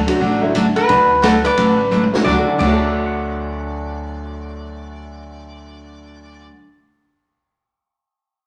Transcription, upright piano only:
0.07 D3 F#3 A3 D4 F#4
0.41 D3 F#3 A3 D4 E4
2.13 D2 D3 F#3 A3 D4 F#4
2.20 D3
2.26 A3
2.33 F#4
2.39 A4
2.48 D2
2.54 D3
2.60 A3 C#5
2.67 F#4 E5
2.73 A4 A5
2.85 D6
2.96 F#6
3.06 C#7

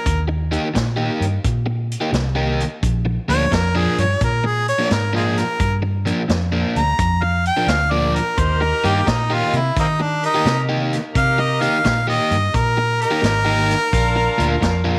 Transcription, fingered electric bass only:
0.06 D#2
0.75 A#2
1.20 G2
1.45 A#2
2.12 C2
2.83 A#1
3.29 D2
3.52 F2
3.98 G2
4.21 A#2
4.91 G#2
5.60 G2
6.29 F2
6.76 D2
6.99 F2
7.67 D2
8.38 D#2
8.84 G2
9.07 A#2
9.53 C3
9.77 D#3
10.45 C3
11.15 C3
11.85 A#2
12.31 G2
12.54 A#2
13.23 G#1
13.93 A#1
14.39 D2
14.62 F2

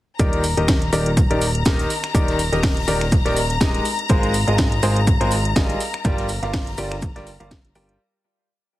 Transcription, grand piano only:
0.19 D#3 D#4 G4 A#4 D5
0.57 D#3 D#4 G4 A#4 D#5
0.93 D#3 D#4 G4 A#4 D5
1.30 D#3 D#4 G4 A#4 D5
1.66 D#3 D#4 G4 A#4 D#5
2.14 D#3 D#4 G4 A#4 D5
2.52 D#3 D#4 G4 A#4 D#5
2.88 D#3 D#4 G4 A#4 D5
3.25 D#3 D#4 G4 A#4 D5
3.61 G#3 D#4 G4 A#4 D#5
4.09 G#3 F4 G#4 A#4 C5
4.47 G#3 F4 G#4 A#4 D#5
4.83 G#3 F4 G#4 A#4 C5
5.21 G#3 F4 G#4 A#4 C5
5.56 G3 F4 G#4 A#4 D#5
6.05 G3 F4 G4 A#4 D5
6.43 G3 F4 G4 A#4 F5
6.78 G3 F4 G4 A#4 D5
7.16 G3 F4 G4 A#4 D5
7.40 G3 F4 G4 A#4 F5
7.75 G3 F4 G4 A#4 G5

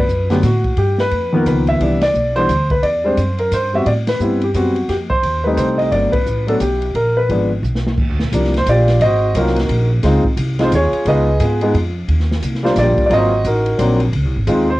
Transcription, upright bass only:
0.09 F#2
0.43 A2
0.77 G2
1.11 F2
1.46 C#2
1.80 C2
2.14 B1
2.48 D2
2.83 E2
3.17 F#2
3.51 G2
3.86 A2
4.20 G2
4.54 F#2
4.89 F2
5.23 D#2
5.57 C2
5.92 G1
6.26 A1
6.60 B1
6.95 A#1
7.29 G#1
7.63 B1
7.98 D#2
8.09 D2
8.20 A#1
8.32 C2
8.66 A#1
9.01 G#1
9.35 C2
9.69 A#1
10.03 C#2
10.24 muted upright bass stroke
10.37 C2
10.71 D#2
10.93 muted upright bass stroke
11.05 C#2
11.40 G#2
11.74 F2
12.08 D#2
12.42 C2
12.76 A#1
12.98 muted upright bass stroke
13.10 G#1
13.44 A1
13.79 A#1
14.13 C#2
14.25 C2
14.36 G#1
14.47 D#2

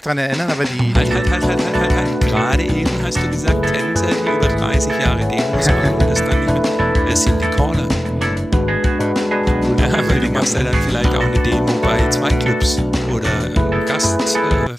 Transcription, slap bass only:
0.95 B1
1.43 B1
1.75 B1
1.90 B2
2.21 B2
2.69 B1
2.84 B1
3.16 E1
3.48 F#1
3.95 F#2
4.43 G#1
5.05 G#1
5.53 A1
5.69 E1
5.85 F#1
6.00 E1
6.48 E1
6.79 E1
7.27 E2
7.74 E1
7.90 E1
8.21 F#1
8.53 G#1
9.00 G#2
9.47 B1
10.10 B1
10.57 C#2
10.73 G#1
10.88 A1
11.04 B1
11.52 B1
11.83 B1
11.99 B2
12.30 B2
12.78 B1
12.93 B1
13.25 E1
13.56 F#1
14.04 F#2
14.51 G#1

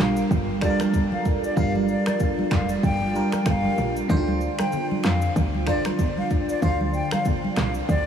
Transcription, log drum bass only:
0.00 A#1
0.31 G1
1.57 G1
2.51 F1
2.83 G1
3.46 G1
3.78 A#1
4.10 D2
5.04 F2
5.36 D2
6.62 D2
7.57 C2
7.89 D2

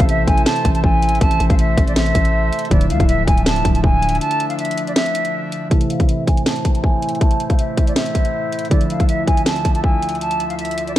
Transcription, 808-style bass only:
0.00 A1
0.27 A1
0.65 A1
0.84 A1
1.21 A1
1.40 A1
1.50 A1
1.77 A1
2.15 A1
2.71 D1
2.90 D2
3.00 D1
3.27 D1
3.65 D1
3.84 D1

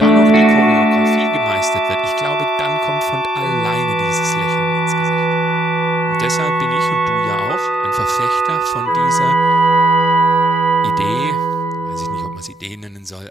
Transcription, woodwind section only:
Already playing: F#4 E5 A5 D6
3.40 E3 B4
6.13 C#6
7.50 D#6
8.86 E3 E4 G#4 B4 B5

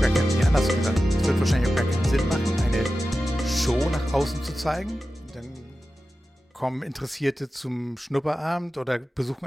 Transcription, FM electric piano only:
Already playing: G#3 D#4 F4 G4 A#4 C5
0.15 G#3 D#4 F4 G4 C5
0.56 G#3 D#4 F4 G4 C5
0.96 G#3 D#4 F4 G4 A#4
1.23 G#3 D#4 F4 G4 A#4
1.64 G#3 D#4 F4 G4 C5
2.05 G#3 D#4 F4 G4 A#4
2.31 G#3 D#4 F4 G4 A#4
2.72 G#3 D#4 F4 G4 C5
3.12 A#3 D4 D#4 F4 C5
3.39 A#3 D4 D#4 F4 C5
3.80 A#3 D4 D#4 F4 A#4
4.20 A#3 D4 D#4 F4 D#5
4.47 A#3 D4 D#4 F4 A4
4.88 A#3 D4 D#4 F4 C5
5.28 G#3 D#4 F4 F#4 C#5
5.55 G#3 D#4 F4 F#4 G#4
5.96 G#3 D#4 F4 F#4 C#5
6.37 G#3 D#4 F4 F#4 C#5
6.64 G#3 D#4 F4 F#4 C#5
7.04 G#3 D#4 F4 F#4 A#4

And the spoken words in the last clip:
gar keinen, nee, anders gesagt, es wird wahrscheinlich auch gar keinen Sinn machen, eine Show nach außen zu zeigen und dann kommen Interessierte zum Schnupperabend oder besuchen